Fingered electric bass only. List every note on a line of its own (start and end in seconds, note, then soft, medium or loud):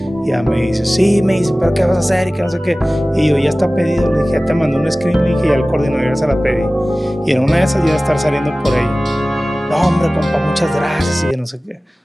0.00 0.42 G1 medium
0.46 1.59 D2 medium
1.63 2.76 G1 medium
2.80 3.93 G1 medium
3.97 5.10 G1 medium
5.14 6.27 C2 loud
6.31 7.44 G#1 medium
7.48 8.61 C#2 medium
8.66 9.79 G#1 medium
9.82 10.96 D#2 medium
10.99 11.31 F2 medium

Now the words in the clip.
Y ya me dice, sí, me dice, pero ¿qué vas a hacer? Y que no sé qué. Y yo, ya está pedido, le dije, ya te mandó un screen, le dije, y al coordinador ya se la pedí. Y en una de esas ya de estar saliendo por ella. No, hombre, compa, muchas gracias y que no sé qué.